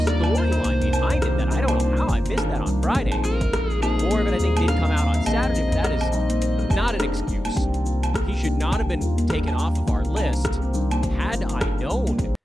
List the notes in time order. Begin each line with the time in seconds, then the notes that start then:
Already playing: D#2 C3 D#3 A#3 D4 F4 F5
0.07 D4 D5, cross-stick, closed hi-hat, shaker
0.24 tabla na, low woodblock, shaker
0.35 C5, shaker
0.52 closed hi-hat, tabla na, tabla tin, shaker
0.62 C2 D#3 A#3 D4, closed hi-hat, shaker
0.80 C4, closed hi-hat, tabla ge, shaker
0.93 C4, low woodblock, shaker
1.09 closed hi-hat, tabla na, tabla tin, tabla ge, shaker
1.22 G4, cross-stick, closed hi-hat, shaker
1.39 C4, shaker
1.49 D#3 G3 A#3 D4, tabla na, tabla tin, shaker
1.68 A#3, closed hi-hat, low woodblock, shaker
1.80 C5, closed hi-hat, shaker
1.97 shaker
2.06 G1 D#3 A#3 F4, kick, tabla na, tabla ge, shaker
2.26 closed hi-hat, shaker
2.38 D4, cross-stick, closed hi-hat, low woodblock, shaker
2.54 tabla na, shaker
2.66 C2 G3, shaker
2.83 A#3, closed hi-hat, shaker
2.93 A#1 A#2 G#3 C4, kick, closed hi-hat, shaker
2.97 D#4
3.12 closed hi-hat, low woodblock, shaker
3.24 F4 A#4, shaker
3.41 kick, closed hi-hat, tabla tin, tabla ge, shaker
3.53 cross-stick, closed hi-hat, shaker
3.70 G#4, shaker
3.81 G#3 A#3 C4 D#4 G#4, tabla na, tabla tin, low woodblock, shaker
3.99 closed hi-hat, shaker
4.11 A#3, closed hi-hat, shaker
4.28 G3, shaker
4.39 D#2 C4 F4 G4, tabla na, shaker
4.57 A#3, closed hi-hat, low woodblock, shaker
4.68 D4 F5, cross-stick, closed hi-hat, shaker
4.85 tabla na, shaker
4.97 shaker
5.14 closed hi-hat, tabla na, tabla tin, shaker
5.24 A#1 G#3 A#3 C4 D#5, closed hi-hat, low woodblock, shaker
5.28 D#3
5.42 C4, closed hi-hat, tabla ge, shaker
5.55 C4, shaker
5.71 closed hi-hat, tabla na, tabla tin, tabla ge, shaker
5.84 G4, cross-stick, closed hi-hat, shaker
6.01 C4, closed hi-hat, low woodblock, shaker
6.12 G3 C4 D#4, tabla na, tabla tin, shaker
6.29 A#3, closed hi-hat, shaker
6.42 C5, closed hi-hat, shaker
6.59 cross-stick, shaker
6.70 F1 C4 G4, kick, tabla na, tabla ge, low woodblock, shaker
6.88 closed hi-hat, shaker
6.99 D4, cross-stick, closed hi-hat, shaker
7.16 closed hi-hat, tabla na, shaker
7.28 F1 G3, kick, shaker
7.45 A#3, closed hi-hat, low woodblock, shaker
7.54 C2 D#3 A#3 C4 D4 G4 G5, kick, closed hi-hat, shaker
7.74 closed hi-hat, shaker
7.86 F4, shaker
8.03 closed hi-hat, low woodblock, shaker
8.14 kick, cross-stick, closed hi-hat, shaker
8.32 shaker
8.42 D#3 A#3 D4, shaker
8.61 closed hi-hat, shaker
8.72 A#3, kick, closed hi-hat, low woodblock, shaker
8.89 G3, shaker
8.99 D#2 D#3 A#3 F4, shaker
9.03 F4
9.18 A#3, closed hi-hat, shaker
9.30 D4, kick, cross-stick, closed hi-hat, shaker
9.47 low woodblock, shaker
9.59 shaker
9.75 closed hi-hat, shaker
9.85 C2 D#3 A#3 D4, kick, closed hi-hat, shaker
10.05 C4, closed hi-hat, shaker
10.16 C4, low woodblock, shaker
10.33 closed hi-hat, shaker
10.45 G4, kick, cross-stick, closed hi-hat, shaker
10.62 C4, shaker
10.73 D#3 G3 A#3 D4, shaker
10.91 A#3, closed hi-hat, low woodblock, shaker
11.03 C5, kick, closed hi-hat, shaker
11.20 shaker
11.30 G1 D#3 A#3, shaker
11.34 F4
11.49 closed hi-hat, shaker
11.61 D4, kick, cross-stick, closed hi-hat, low woodblock, shaker
11.78 shaker
11.90 C2 G3, shaker
12.07 A#3, closed hi-hat, shaker
12.16 A#1 D#3 G#3 C4, kick, closed hi-hat, shaker